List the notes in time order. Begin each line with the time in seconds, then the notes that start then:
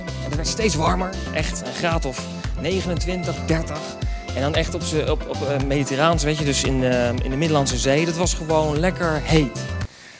Already playing: G3 C4 D4 E4 E5 B5 D6
0.07 C2 E4 B4 C5 E5, open hi-hat, tambourine
0.21 closed hi-hat, tambourine, high conga
0.33 C3 B4, kick, clap, closed hi-hat, tambourine
0.47 E4 B4 C5 D5, tambourine, low conga
0.59 C2, open hi-hat, tambourine, high conga, low conga
0.73 G1, closed hi-hat, tambourine
0.86 F2 G3 C4 E4 F4 A4 C5 E6, kick, closed hi-hat, tambourine
0.99 F4 A4 C5 E5, tambourine, high conga
1.13 C2 D5, open hi-hat, tambourine
1.26 F2 G3 C4 F4 D5 E5, closed hi-hat, tambourine
1.38 muted clean electric guitar stroke, kick, clap, closed hi-hat, tambourine, high conga
1.52 F4 A4 C5 E5, tambourine
1.65 G3 C4 F4 A4 D5 E5, open hi-hat, tambourine
1.78 closed hi-hat, tambourine, high conga
1.92 E5, kick, closed hi-hat, tambourine
2.06 tambourine
2.17 F2 F4 A4 C5 E5, clap, open hi-hat, tambourine
2.31 closed hi-hat, tambourine, high conga
2.44 F1, kick, clap, closed hi-hat
2.57 F4 A4 C5 E5, tambourine, low conga
2.71 F2 C5, open hi-hat, tambourine, high conga, low conga
2.84 C2, closed hi-hat, tambourine
2.97 F2 G3 C4 F4 A4 F5, kick, closed hi-hat, tambourine
3.10 F4 A4 C5 E5, tambourine, high conga
3.23 C2, open hi-hat, tambourine
3.36 F2 G3 C4 F4 D5 E5, closed hi-hat, tambourine
3.49 E5, muted clean electric guitar stroke, kick, clap, closed hi-hat, high conga
3.62 F4 A4 C5 D5, tambourine
3.75 G3 C4 F4 A4 F5, clap, open hi-hat, tambourine
3.88 closed hi-hat, tambourine, high conga
4.02 F5, kick, closed hi-hat, tambourine
4.15 tambourine
4.28 F2 F4 A4 C5 F5, open hi-hat, tambourine
4.41 G3 C4 F4 A4, closed hi-hat, tambourine, high conga
4.55 F1, kick, clap, closed hi-hat
4.67 F4 A4 C5 E5, tambourine, low conga
4.80 F2 G3 C4 E4 F4 C5, open hi-hat, tambourine, high conga, low conga
4.94 C2, closed hi-hat, tambourine
5.07 C2 G3 C4 D4 E4 B5 D6, kick, closed hi-hat, tambourine
5.20 E4 B4 C5 D5, tambourine, high conga
5.34 G2 G5, open hi-hat, tambourine
5.46 C2 G3 C4 D4 E4 D5, closed hi-hat, tambourine
5.60 muted clean electric guitar stroke, kick, clap, closed hi-hat, tambourine, high conga
5.73 E4 B4 C5 E5, tambourine
5.85 G3 C4 D4 E4 E5 B5, open hi-hat, tambourine
5.99 closed hi-hat, tambourine, high conga
6.13 kick, closed hi-hat, tambourine
6.27 tambourine
6.39 C2 E4 B4 C5 D5, clap, open hi-hat, tambourine
6.52 closed hi-hat, tambourine, high conga
6.65 C3, kick, clap, closed hi-hat, tambourine
6.79 E4 B4 C5 D5, tambourine, low conga
6.91 C2, open hi-hat, tambourine, high conga, low conga
7.05 G1, closed hi-hat, tambourine
7.17 C2 G3 C4 D4 E4 D5 B5 E6, kick, closed hi-hat, tambourine
7.31 E4 B4 C5 D5, tambourine, high conga
7.45 G2, open hi-hat, tambourine
7.57 C2 G3 C4 D4 E4 D5, closed hi-hat, tambourine
7.70 muted clean electric guitar stroke, kick, clap, closed hi-hat, tambourine, high conga
7.83 E4 B4 C5 E5, tambourine
7.96 G3 C4 D4 E4 D5 B5, open hi-hat, tambourine
8.10 closed hi-hat, tambourine, high conga
8.23 kick, closed hi-hat, tambourine
8.37 tambourine
8.49 C2 E4 B4 C5 E5, open hi-hat, tambourine
8.63 closed hi-hat, tambourine, high conga
8.76 C3 B4, kick, clap, closed hi-hat
8.89 E4 B4 C5 E5, tambourine, low conga
9.02 C2, open hi-hat, tambourine, high conga, low conga
9.15 G1, closed hi-hat, tambourine
9.28 F2 G3 C4 E4 F4 A4 C5, kick, closed hi-hat, tambourine
9.41 F4 A4 C5 E5, tambourine, high conga
9.55 C2 D5, open hi-hat, tambourine
9.68 F2 G3 C4 F4 D5 E5, closed hi-hat, tambourine
9.81 kick, clap, closed hi-hat, tambourine, high conga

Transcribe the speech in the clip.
En het werd steeds warmer. Echt een graad of 29, 30. En dan echt op, op, op uh, Mediterraans, weet je, dus in, uh, in de Middellandse Zee. Dat was gewoon lekker heet.